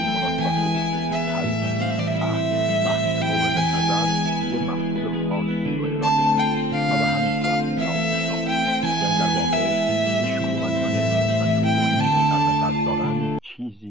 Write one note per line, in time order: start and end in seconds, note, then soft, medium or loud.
0.00 0.38 E3 medium
0.00 0.46 A3 medium
0.00 0.20 C4 medium
0.00 0.74 E4 medium
0.00 0.39 G5 loud
0.21 0.46 C4 medium
0.38 1.98 E3 medium
0.38 1.06 G#5 medium
0.56 1.09 G#3 soft
0.74 2.14 E4 medium
0.92 1.26 B3 soft
1.10 1.52 G#3 medium
1.10 1.83 E5 medium
1.27 1.52 B3 medium
1.44 2.50 A2 medium
1.62 2.67 G3 medium
1.80 2.32 C4 medium
1.80 1.92 F5 medium
1.91 2.01 E5 medium
1.98 3.03 E3 medium
1.98 2.09 D5 medium
2.08 2.16 E5 medium
2.15 3.21 E4 medium
2.15 3.23 E5 medium
2.33 2.84 C4 medium
2.51 3.63 A2 medium
2.69 3.63 G3 medium
2.85 3.37 C4 medium
3.04 3.54 E3 medium
3.21 4.25 E4 medium
3.21 3.59 G5 loud
3.38 3.62 C4 medium
3.54 4.59 E3 medium
3.54 4.62 G#5 loud
3.73 4.06 G#3 medium
3.90 4.40 B3 medium
4.07 4.76 G#3 medium
4.26 5.30 E4 medium
4.42 4.94 B3 medium
4.61 5.65 E3 medium
4.78 5.12 G#3 medium
4.96 5.47 B3 medium
5.13 5.73 G#3 medium
5.31 5.73 E4 medium
5.48 5.73 B3 medium
5.65 6.70 D3 medium
5.84 6.18 A3 medium
6.01 6.53 C4 medium
6.01 6.35 A5 loud
6.18 6.87 A3 medium
6.37 7.40 F4 medium
6.37 6.54 G5 medium
6.54 7.04 C4 medium
6.71 7.76 D3 medium
6.71 7.38 F5 loud
6.89 7.22 A3 medium
7.05 7.58 C4 medium
7.23 7.83 A3 medium
7.41 7.83 F4 medium
7.41 7.59 F5 loud
7.59 7.84 C4 medium
7.77 8.82 E3 medium
7.77 8.44 E5 loud
7.95 8.28 A3 medium
8.12 8.64 C4 medium
8.29 8.89 A3 medium
8.47 9.52 E4 medium
8.47 8.80 G5 medium
8.65 8.89 C4 medium
8.83 10.40 E3 medium
8.83 9.54 G#5 loud
9.01 9.34 G#3 medium
9.18 9.70 B3 medium
9.35 9.94 G#3 medium
9.53 10.57 E4 medium
9.53 10.57 E5 loud
9.71 9.95 B3 medium
9.88 10.92 A2 medium
10.05 11.09 G3 medium
10.23 10.74 C4 medium
10.40 11.44 E3 medium
10.58 11.62 E4 medium
10.58 11.60 E5 medium
10.75 11.27 C4 medium
10.93 12.05 A2 medium
11.10 12.04 G3 medium
11.28 11.79 C4 medium
11.45 11.97 E3 medium
11.63 12.05 E4 medium
11.63 12.01 G5 medium
11.80 12.04 C4 medium
11.97 13.03 D3 medium
11.97 13.04 A5 loud
12.15 12.49 A3 medium
12.32 12.86 D4 medium
12.50 13.20 A3 medium
12.69 13.39 F4 medium
12.86 13.38 D4 medium
13.04 13.39 D3 medium
13.21 13.39 A3 medium